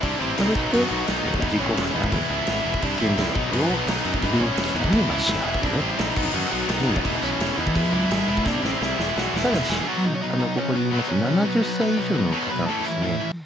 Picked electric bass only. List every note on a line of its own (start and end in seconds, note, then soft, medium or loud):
0.03 0.13 C2 loud
0.21 0.31 A1 medium
0.39 0.49 C2 medium
0.55 0.66 B1 medium
0.74 0.84 F#2 loud
0.91 1.01 B1 loud
1.08 1.18 B1 loud
1.25 1.44 D#2 loud
1.43 1.53 E1 loud
1.60 1.70 B1 loud
1.77 1.88 E1 medium
1.96 2.06 E2 loud
2.12 2.23 E2 loud
2.29 2.40 C#2 loud
2.48 2.58 G#1 loud
2.65 2.75 E1 medium
2.83 2.93 C2 loud
3.00 3.10 A1 medium
3.17 3.27 C2 medium
3.36 3.46 B1 medium
3.53 3.63 F#2 loud
3.69 3.80 B1 loud
3.86 3.97 B1 medium
4.05 4.15 F#2 medium
4.23 4.33 E1 loud
4.40 4.50 B1 loud
4.57 4.68 E1 medium
4.74 4.85 E2 medium
4.93 5.03 E2 loud
5.09 5.20 C#2 loud
5.27 5.38 G#1 loud
5.45 5.56 E1 loud
5.63 5.74 C2 loud
5.81 5.91 A1 medium
5.99 6.10 A#1 loud
6.17 6.27 B1 medium
6.34 6.44 F#2 loud
6.52 6.63 B1 loud
6.68 6.79 B1 loud
6.88 6.98 B1 medium
7.06 7.16 E1 loud
7.22 7.32 B1 loud
7.39 7.50 E1 medium
7.58 7.68 E2 loud
7.75 7.86 E2 loud
7.92 8.03 C#2 loud
8.10 8.21 G#1 loud
8.28 8.39 E1 loud
8.46 8.56 C2 loud
8.63 8.74 A1 medium
8.81 8.92 C2 medium
8.99 9.09 E1 medium
9.16 9.27 B1 loud
9.34 9.44 E1 medium
9.52 9.62 E1 medium
9.69 9.80 E1 medium